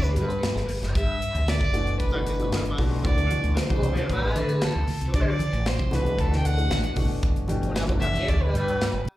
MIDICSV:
0, 0, Header, 1, 6, 480
1, 0, Start_track
1, 0, Tempo, 523560
1, 871, Time_signature, 4, 2, 24, 8
1, 8330, End_track
2, 0, Start_track
2, 0, Title_t, "Violin"
2, 0, Program_c, 0, 40
2, 31, Note_on_c, 0, 71, 73
2, 143, Note_off_c, 0, 71, 0
2, 148, Note_on_c, 0, 71, 77
2, 596, Note_off_c, 0, 71, 0
2, 876, Note_on_c, 0, 76, 89
2, 1370, Note_on_c, 0, 74, 87
2, 1384, Note_off_c, 0, 76, 0
2, 1837, Note_off_c, 0, 74, 0
2, 1842, Note_on_c, 0, 71, 68
2, 2519, Note_off_c, 0, 71, 0
2, 2800, Note_on_c, 0, 74, 83
2, 3241, Note_off_c, 0, 74, 0
2, 3286, Note_on_c, 0, 72, 74
2, 3775, Note_on_c, 0, 71, 70
2, 3789, Note_off_c, 0, 72, 0
2, 4258, Note_on_c, 0, 69, 74
2, 4271, Note_off_c, 0, 71, 0
2, 4603, Note_off_c, 0, 69, 0
2, 4723, Note_on_c, 0, 74, 83
2, 4776, Note_on_c, 0, 72, 75
2, 4790, Note_off_c, 0, 74, 0
2, 4860, Note_on_c, 0, 74, 84
2, 4873, Note_off_c, 0, 72, 0
2, 5208, Note_on_c, 0, 72, 78
2, 5222, Note_off_c, 0, 74, 0
2, 5447, Note_on_c, 0, 71, 86
2, 5460, Note_off_c, 0, 72, 0
2, 5685, Note_on_c, 0, 69, 83
2, 5699, Note_off_c, 0, 71, 0
2, 5834, Note_off_c, 0, 69, 0
2, 5840, Note_on_c, 0, 79, 70
2, 5918, Note_on_c, 0, 78, 97
2, 5932, Note_off_c, 0, 79, 0
2, 6393, Note_off_c, 0, 78, 0
2, 7346, Note_on_c, 0, 76, 94
2, 7600, Note_on_c, 0, 74, 85
2, 7614, Note_off_c, 0, 76, 0
2, 7720, Note_on_c, 0, 71, 83
2, 7733, Note_off_c, 0, 74, 0
2, 7834, Note_off_c, 0, 71, 0
2, 7845, Note_on_c, 0, 71, 77
2, 8284, Note_off_c, 0, 71, 0
2, 8330, End_track
3, 0, Start_track
3, 0, Title_t, "Grand piano"
3, 0, Program_c, 1, 0
3, 0, Note_on_c, 1, 47, 67
3, 0, Note_on_c, 1, 52, 65
3, 0, Note_on_c, 1, 57, 58
3, 0, Note_on_c, 1, 62, 63
3, 0, Note_on_c, 1, 64, 73
3, 450, Note_off_c, 1, 52, 0
3, 451, Note_off_c, 1, 47, 0
3, 451, Note_off_c, 1, 57, 0
3, 451, Note_off_c, 1, 62, 0
3, 452, Note_off_c, 1, 64, 0
3, 1586, Note_on_c, 1, 52, 66
3, 1587, Note_on_c, 1, 47, 69
3, 1589, Note_on_c, 1, 57, 62
3, 1590, Note_on_c, 1, 62, 61
3, 1592, Note_on_c, 1, 66, 73
3, 1926, Note_off_c, 1, 47, 0
3, 1926, Note_off_c, 1, 52, 0
3, 1927, Note_off_c, 1, 57, 0
3, 1928, Note_off_c, 1, 62, 0
3, 1929, Note_off_c, 1, 66, 0
3, 1949, Note_on_c, 1, 47, 60
3, 1952, Note_on_c, 1, 52, 59
3, 1953, Note_on_c, 1, 57, 54
3, 1954, Note_on_c, 1, 62, 57
3, 1955, Note_on_c, 1, 66, 69
3, 2174, Note_off_c, 1, 47, 0
3, 2176, Note_off_c, 1, 52, 0
3, 2177, Note_off_c, 1, 57, 0
3, 2177, Note_off_c, 1, 62, 0
3, 2177, Note_off_c, 1, 66, 0
3, 2190, Note_on_c, 1, 52, 55
3, 2191, Note_on_c, 1, 62, 57
3, 2192, Note_on_c, 1, 47, 56
3, 2192, Note_on_c, 1, 57, 53
3, 2192, Note_on_c, 1, 66, 66
3, 2527, Note_off_c, 1, 52, 0
3, 2527, Note_off_c, 1, 62, 0
3, 2528, Note_off_c, 1, 47, 0
3, 2528, Note_off_c, 1, 57, 0
3, 2528, Note_off_c, 1, 66, 0
3, 2550, Note_on_c, 1, 52, 68
3, 2552, Note_on_c, 1, 47, 82
3, 2553, Note_on_c, 1, 62, 74
3, 2553, Note_on_c, 1, 66, 82
3, 2555, Note_on_c, 1, 57, 65
3, 2774, Note_off_c, 1, 52, 0
3, 2774, Note_off_c, 1, 57, 0
3, 2776, Note_off_c, 1, 47, 0
3, 2776, Note_off_c, 1, 62, 0
3, 2776, Note_off_c, 1, 66, 0
3, 2787, Note_on_c, 1, 57, 68
3, 2790, Note_on_c, 1, 62, 71
3, 2791, Note_on_c, 1, 47, 70
3, 2791, Note_on_c, 1, 52, 66
3, 2791, Note_on_c, 1, 66, 85
3, 3013, Note_off_c, 1, 57, 0
3, 3014, Note_off_c, 1, 52, 0
3, 3015, Note_off_c, 1, 47, 0
3, 3015, Note_off_c, 1, 62, 0
3, 3015, Note_off_c, 1, 66, 0
3, 3028, Note_on_c, 1, 52, 59
3, 3029, Note_on_c, 1, 66, 65
3, 3030, Note_on_c, 1, 57, 51
3, 3030, Note_on_c, 1, 62, 53
3, 3031, Note_on_c, 1, 47, 60
3, 3366, Note_off_c, 1, 52, 0
3, 3367, Note_off_c, 1, 57, 0
3, 3367, Note_off_c, 1, 62, 0
3, 3367, Note_off_c, 1, 66, 0
3, 3368, Note_off_c, 1, 47, 0
3, 3389, Note_on_c, 1, 47, 70
3, 3391, Note_on_c, 1, 57, 54
3, 3391, Note_on_c, 1, 66, 76
3, 3392, Note_on_c, 1, 62, 59
3, 3393, Note_on_c, 1, 52, 60
3, 4289, Note_off_c, 1, 47, 0
3, 4289, Note_off_c, 1, 66, 0
3, 4290, Note_off_c, 1, 52, 0
3, 4290, Note_off_c, 1, 57, 0
3, 4290, Note_off_c, 1, 62, 0
3, 5418, Note_on_c, 1, 47, 72
3, 5418, Note_on_c, 1, 52, 70
3, 5422, Note_on_c, 1, 57, 65
3, 5422, Note_on_c, 1, 66, 77
3, 5423, Note_on_c, 1, 62, 60
3, 5761, Note_off_c, 1, 47, 0
3, 5761, Note_off_c, 1, 52, 0
3, 5763, Note_off_c, 1, 57, 0
3, 5763, Note_off_c, 1, 62, 0
3, 5763, Note_off_c, 1, 66, 0
3, 5782, Note_on_c, 1, 52, 54
3, 5783, Note_on_c, 1, 62, 56
3, 5784, Note_on_c, 1, 57, 58
3, 5784, Note_on_c, 1, 66, 67
3, 5785, Note_on_c, 1, 47, 61
3, 6004, Note_off_c, 1, 47, 0
3, 6005, Note_off_c, 1, 52, 0
3, 6005, Note_off_c, 1, 57, 0
3, 6007, Note_off_c, 1, 62, 0
3, 6011, Note_off_c, 1, 66, 0
3, 6017, Note_on_c, 1, 47, 52
3, 6018, Note_on_c, 1, 52, 53
3, 6018, Note_on_c, 1, 57, 51
3, 6020, Note_on_c, 1, 69, 64
3, 6021, Note_on_c, 1, 62, 52
3, 6360, Note_off_c, 1, 47, 0
3, 6361, Note_off_c, 1, 52, 0
3, 6361, Note_off_c, 1, 57, 0
3, 6361, Note_off_c, 1, 69, 0
3, 6362, Note_off_c, 1, 62, 0
3, 6382, Note_on_c, 1, 47, 68
3, 6386, Note_on_c, 1, 57, 63
3, 6387, Note_on_c, 1, 52, 58
3, 6387, Note_on_c, 1, 62, 65
3, 6387, Note_on_c, 1, 66, 78
3, 6836, Note_off_c, 1, 47, 0
3, 6838, Note_off_c, 1, 52, 0
3, 6838, Note_off_c, 1, 57, 0
3, 6838, Note_off_c, 1, 62, 0
3, 6838, Note_off_c, 1, 66, 0
3, 6861, Note_on_c, 1, 47, 79
3, 6862, Note_on_c, 1, 62, 68
3, 6863, Note_on_c, 1, 52, 64
3, 6863, Note_on_c, 1, 57, 66
3, 6863, Note_on_c, 1, 67, 80
3, 7203, Note_off_c, 1, 47, 0
3, 7203, Note_off_c, 1, 62, 0
3, 7204, Note_off_c, 1, 52, 0
3, 7204, Note_off_c, 1, 57, 0
3, 7204, Note_off_c, 1, 67, 0
3, 7225, Note_on_c, 1, 47, 70
3, 7226, Note_on_c, 1, 52, 61
3, 7226, Note_on_c, 1, 57, 65
3, 7227, Note_on_c, 1, 66, 74
3, 7229, Note_on_c, 1, 62, 65
3, 8128, Note_off_c, 1, 47, 0
3, 8128, Note_off_c, 1, 57, 0
3, 8129, Note_off_c, 1, 52, 0
3, 8129, Note_off_c, 1, 66, 0
3, 8130, Note_off_c, 1, 62, 0
3, 8330, End_track
4, 0, Start_track
4, 0, Title_t, "Fretless electric bass"
4, 0, Program_c, 2, 35
4, 0, Note_on_c, 2, 38, 73
4, 126, Note_off_c, 2, 38, 0
4, 150, Note_on_c, 2, 43, 86
4, 367, Note_off_c, 2, 43, 0
4, 507, Note_on_c, 2, 31, 87
4, 617, Note_off_c, 2, 31, 0
4, 748, Note_on_c, 2, 30, 81
4, 857, Note_off_c, 2, 30, 0
4, 876, Note_on_c, 2, 43, 81
4, 1090, Note_off_c, 2, 43, 0
4, 1232, Note_on_c, 2, 38, 80
4, 1448, Note_off_c, 2, 38, 0
4, 1477, Note_on_c, 2, 30, 72
4, 1831, Note_off_c, 2, 30, 0
4, 1831, Note_on_c, 2, 31, 73
4, 2274, Note_off_c, 2, 31, 0
4, 2314, Note_on_c, 2, 31, 84
4, 2420, Note_off_c, 2, 31, 0
4, 2553, Note_on_c, 2, 35, 75
4, 2796, Note_off_c, 2, 35, 0
4, 2796, Note_on_c, 2, 38, 81
4, 3009, Note_off_c, 2, 38, 0
4, 3153, Note_on_c, 2, 38, 81
4, 3259, Note_off_c, 2, 38, 0
4, 3396, Note_on_c, 2, 36, 66
4, 3609, Note_off_c, 2, 36, 0
4, 3755, Note_on_c, 2, 33, 77
4, 3969, Note_off_c, 2, 33, 0
4, 3994, Note_on_c, 2, 50, 90
4, 4208, Note_off_c, 2, 50, 0
4, 4359, Note_on_c, 2, 38, 88
4, 4462, Note_off_c, 2, 38, 0
4, 4595, Note_on_c, 2, 36, 79
4, 4700, Note_off_c, 2, 36, 0
4, 4709, Note_on_c, 2, 50, 87
4, 4925, Note_off_c, 2, 50, 0
4, 5068, Note_on_c, 2, 33, 90
4, 5285, Note_off_c, 2, 33, 0
4, 5314, Note_on_c, 2, 36, 74
4, 5673, Note_off_c, 2, 36, 0
4, 5673, Note_on_c, 2, 38, 75
4, 6114, Note_off_c, 2, 38, 0
4, 6145, Note_on_c, 2, 33, 84
4, 6255, Note_off_c, 2, 33, 0
4, 6389, Note_on_c, 2, 31, 84
4, 6497, Note_off_c, 2, 31, 0
4, 6630, Note_on_c, 2, 31, 81
4, 6846, Note_off_c, 2, 31, 0
4, 6982, Note_on_c, 2, 31, 78
4, 7093, Note_off_c, 2, 31, 0
4, 7234, Note_on_c, 2, 30, 72
4, 7449, Note_off_c, 2, 30, 0
4, 7597, Note_on_c, 2, 38, 76
4, 7810, Note_off_c, 2, 38, 0
4, 7828, Note_on_c, 2, 43, 101
4, 8046, Note_off_c, 2, 43, 0
4, 8190, Note_on_c, 2, 31, 94
4, 8298, Note_off_c, 2, 31, 0
4, 8330, End_track
5, 0, Start_track
5, 0, Title_t, "Muted fretless electric bass strokes"
5, 389, Note_on_c, 9, 29, 34
5, 481, Note_off_c, 9, 29, 0
5, 633, Note_on_c, 9, 29, 37
5, 724, Note_off_c, 9, 29, 0
5, 4234, Note_on_c, 9, 29, 33
5, 4325, Note_off_c, 9, 29, 0
5, 4477, Note_on_c, 9, 29, 35
5, 4569, Note_off_c, 9, 29, 0
5, 8069, Note_on_c, 9, 29, 37
5, 8161, Note_off_c, 9, 29, 0
5, 8330, End_track
6, 0, Start_track
6, 0, Title_t, "Drums"
6, 148, Note_on_c, 9, 42, 58
6, 240, Note_off_c, 9, 42, 0
6, 274, Note_on_c, 9, 42, 33
6, 366, Note_off_c, 9, 42, 0
6, 395, Note_on_c, 9, 42, 65
6, 398, Note_on_c, 9, 38, 97
6, 487, Note_off_c, 9, 42, 0
6, 489, Note_off_c, 9, 38, 0
6, 518, Note_on_c, 9, 38, 30
6, 610, Note_off_c, 9, 38, 0
6, 629, Note_on_c, 9, 46, 65
6, 721, Note_off_c, 9, 46, 0
6, 759, Note_on_c, 9, 42, 36
6, 762, Note_on_c, 9, 38, 31
6, 851, Note_off_c, 9, 42, 0
6, 854, Note_off_c, 9, 38, 0
6, 874, Note_on_c, 9, 36, 98
6, 876, Note_on_c, 9, 42, 69
6, 966, Note_off_c, 9, 36, 0
6, 968, Note_off_c, 9, 42, 0
6, 1119, Note_on_c, 9, 42, 54
6, 1211, Note_off_c, 9, 42, 0
6, 1238, Note_on_c, 9, 42, 33
6, 1330, Note_off_c, 9, 42, 0
6, 1357, Note_on_c, 9, 42, 71
6, 1360, Note_on_c, 9, 38, 107
6, 1449, Note_off_c, 9, 42, 0
6, 1452, Note_off_c, 9, 38, 0
6, 1474, Note_on_c, 9, 36, 67
6, 1476, Note_on_c, 9, 42, 34
6, 1566, Note_off_c, 9, 36, 0
6, 1568, Note_off_c, 9, 42, 0
6, 1593, Note_on_c, 9, 42, 53
6, 1685, Note_off_c, 9, 42, 0
6, 1716, Note_on_c, 9, 42, 34
6, 1807, Note_off_c, 9, 42, 0
6, 1831, Note_on_c, 9, 42, 66
6, 1832, Note_on_c, 9, 36, 64
6, 1923, Note_off_c, 9, 42, 0
6, 1924, Note_off_c, 9, 36, 0
6, 2076, Note_on_c, 9, 42, 62
6, 2168, Note_off_c, 9, 42, 0
6, 2196, Note_on_c, 9, 42, 33
6, 2288, Note_off_c, 9, 42, 0
6, 2314, Note_on_c, 9, 42, 75
6, 2317, Note_on_c, 9, 38, 92
6, 2406, Note_off_c, 9, 42, 0
6, 2408, Note_off_c, 9, 38, 0
6, 2433, Note_on_c, 9, 42, 35
6, 2525, Note_off_c, 9, 42, 0
6, 2550, Note_on_c, 9, 46, 75
6, 2553, Note_on_c, 9, 36, 71
6, 2642, Note_off_c, 9, 46, 0
6, 2644, Note_off_c, 9, 36, 0
6, 2793, Note_on_c, 9, 36, 93
6, 2793, Note_on_c, 9, 42, 81
6, 2885, Note_off_c, 9, 36, 0
6, 2885, Note_off_c, 9, 42, 0
6, 2914, Note_on_c, 9, 42, 38
6, 3006, Note_off_c, 9, 42, 0
6, 3030, Note_on_c, 9, 42, 63
6, 3031, Note_on_c, 9, 63, 55
6, 3122, Note_off_c, 9, 42, 0
6, 3123, Note_off_c, 9, 63, 0
6, 3151, Note_on_c, 9, 42, 36
6, 3243, Note_off_c, 9, 42, 0
6, 3271, Note_on_c, 9, 42, 86
6, 3274, Note_on_c, 9, 38, 97
6, 3363, Note_off_c, 9, 42, 0
6, 3366, Note_off_c, 9, 38, 0
6, 3389, Note_on_c, 9, 63, 58
6, 3394, Note_on_c, 9, 42, 36
6, 3395, Note_on_c, 9, 36, 72
6, 3481, Note_off_c, 9, 63, 0
6, 3486, Note_off_c, 9, 42, 0
6, 3487, Note_off_c, 9, 36, 0
6, 3500, Note_on_c, 9, 64, 58
6, 3514, Note_on_c, 9, 42, 58
6, 3592, Note_off_c, 9, 64, 0
6, 3606, Note_off_c, 9, 42, 0
6, 3626, Note_on_c, 9, 63, 61
6, 3639, Note_on_c, 9, 42, 35
6, 3718, Note_off_c, 9, 63, 0
6, 3731, Note_off_c, 9, 42, 0
6, 3754, Note_on_c, 9, 36, 65
6, 3757, Note_on_c, 9, 42, 65
6, 3846, Note_off_c, 9, 36, 0
6, 3848, Note_off_c, 9, 42, 0
6, 3994, Note_on_c, 9, 42, 54
6, 4086, Note_off_c, 9, 42, 0
6, 4115, Note_on_c, 9, 42, 31
6, 4206, Note_off_c, 9, 42, 0
6, 4231, Note_on_c, 9, 42, 70
6, 4234, Note_on_c, 9, 38, 108
6, 4323, Note_off_c, 9, 42, 0
6, 4326, Note_off_c, 9, 38, 0
6, 4467, Note_on_c, 9, 64, 61
6, 4471, Note_on_c, 9, 46, 71
6, 4559, Note_off_c, 9, 64, 0
6, 4563, Note_off_c, 9, 46, 0
6, 4592, Note_on_c, 9, 42, 34
6, 4684, Note_off_c, 9, 42, 0
6, 4710, Note_on_c, 9, 42, 78
6, 4711, Note_on_c, 9, 36, 93
6, 4802, Note_off_c, 9, 36, 0
6, 4802, Note_off_c, 9, 42, 0
6, 4944, Note_on_c, 9, 63, 71
6, 4952, Note_on_c, 9, 42, 58
6, 5036, Note_off_c, 9, 63, 0
6, 5044, Note_off_c, 9, 42, 0
6, 5073, Note_on_c, 9, 42, 32
6, 5164, Note_off_c, 9, 42, 0
6, 5189, Note_on_c, 9, 42, 72
6, 5192, Note_on_c, 9, 38, 99
6, 5280, Note_off_c, 9, 42, 0
6, 5283, Note_off_c, 9, 38, 0
6, 5305, Note_on_c, 9, 63, 75
6, 5312, Note_on_c, 9, 36, 66
6, 5314, Note_on_c, 9, 42, 32
6, 5397, Note_off_c, 9, 63, 0
6, 5404, Note_off_c, 9, 36, 0
6, 5406, Note_off_c, 9, 42, 0
6, 5420, Note_on_c, 9, 64, 68
6, 5438, Note_on_c, 9, 42, 53
6, 5441, Note_on_c, 9, 38, 31
6, 5511, Note_off_c, 9, 64, 0
6, 5530, Note_off_c, 9, 42, 0
6, 5533, Note_off_c, 9, 38, 0
6, 5544, Note_on_c, 9, 63, 65
6, 5558, Note_on_c, 9, 42, 31
6, 5636, Note_off_c, 9, 63, 0
6, 5650, Note_off_c, 9, 42, 0
6, 5671, Note_on_c, 9, 36, 59
6, 5673, Note_on_c, 9, 42, 65
6, 5762, Note_off_c, 9, 36, 0
6, 5765, Note_off_c, 9, 42, 0
6, 5801, Note_on_c, 9, 38, 29
6, 5893, Note_off_c, 9, 38, 0
6, 5915, Note_on_c, 9, 42, 61
6, 6007, Note_off_c, 9, 42, 0
6, 6037, Note_on_c, 9, 42, 31
6, 6129, Note_off_c, 9, 42, 0
6, 6150, Note_on_c, 9, 42, 76
6, 6153, Note_on_c, 9, 38, 95
6, 6241, Note_off_c, 9, 42, 0
6, 6244, Note_off_c, 9, 38, 0
6, 6265, Note_on_c, 9, 42, 38
6, 6357, Note_off_c, 9, 42, 0
6, 6382, Note_on_c, 9, 46, 63
6, 6382, Note_on_c, 9, 64, 64
6, 6387, Note_on_c, 9, 36, 74
6, 6474, Note_off_c, 9, 46, 0
6, 6474, Note_off_c, 9, 64, 0
6, 6479, Note_off_c, 9, 36, 0
6, 6627, Note_on_c, 9, 42, 76
6, 6629, Note_on_c, 9, 36, 108
6, 6719, Note_off_c, 9, 42, 0
6, 6720, Note_off_c, 9, 36, 0
6, 6748, Note_on_c, 9, 42, 37
6, 6840, Note_off_c, 9, 42, 0
6, 6856, Note_on_c, 9, 63, 72
6, 6869, Note_on_c, 9, 42, 61
6, 6948, Note_off_c, 9, 63, 0
6, 6961, Note_off_c, 9, 42, 0
6, 6995, Note_on_c, 9, 42, 36
6, 7087, Note_off_c, 9, 42, 0
6, 7112, Note_on_c, 9, 42, 85
6, 7115, Note_on_c, 9, 38, 104
6, 7204, Note_off_c, 9, 42, 0
6, 7207, Note_off_c, 9, 38, 0
6, 7220, Note_on_c, 9, 63, 72
6, 7234, Note_on_c, 9, 36, 72
6, 7236, Note_on_c, 9, 42, 37
6, 7312, Note_off_c, 9, 63, 0
6, 7326, Note_off_c, 9, 36, 0
6, 7327, Note_off_c, 9, 42, 0
6, 7341, Note_on_c, 9, 64, 62
6, 7353, Note_on_c, 9, 42, 59
6, 7432, Note_off_c, 9, 64, 0
6, 7444, Note_off_c, 9, 42, 0
6, 7459, Note_on_c, 9, 63, 70
6, 7477, Note_on_c, 9, 42, 39
6, 7550, Note_off_c, 9, 63, 0
6, 7568, Note_off_c, 9, 42, 0
6, 7595, Note_on_c, 9, 36, 67
6, 7597, Note_on_c, 9, 42, 66
6, 7687, Note_off_c, 9, 36, 0
6, 7689, Note_off_c, 9, 42, 0
6, 7839, Note_on_c, 9, 42, 62
6, 7930, Note_off_c, 9, 42, 0
6, 7960, Note_on_c, 9, 42, 37
6, 8052, Note_off_c, 9, 42, 0
6, 8080, Note_on_c, 9, 42, 81
6, 8083, Note_on_c, 9, 38, 102
6, 8172, Note_off_c, 9, 42, 0
6, 8175, Note_off_c, 9, 38, 0
6, 8299, Note_on_c, 9, 64, 65
6, 8330, Note_off_c, 9, 64, 0
6, 8330, End_track
0, 0, End_of_file